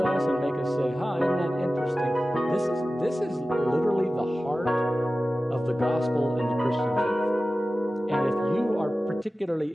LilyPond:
\new Staff \with { instrumentName = "Tine electric piano" } { \time 6/8 \key gis \minor \tempo 4. = 52 << { dis'16 r2 <ais' fis''>16 <b' gis''>16 <dis'' b''>16~ | <dis'' b''>16 r2 r8. | r2 r16 <cis'' ais''>16 <dis'' b''>16 <ais' fis''>16~ | <ais' fis''>16 r2 r8. | } \\ { <cis cis' fis' b' dis''>4 r8 <cis cis' eis' fis' b' dis''>4 r8 | <e b fis' gis' dis''>4 r8 <e b fis' gis' ais'>4 r8 | <b, b dis' ais' cis''>4 r8 <b, b dis' ais' dis''>4 r8 | <gis dis' fis' ais' b'>4 r8 <gis dis' fis' ais' cis''>4 r8 | } >> }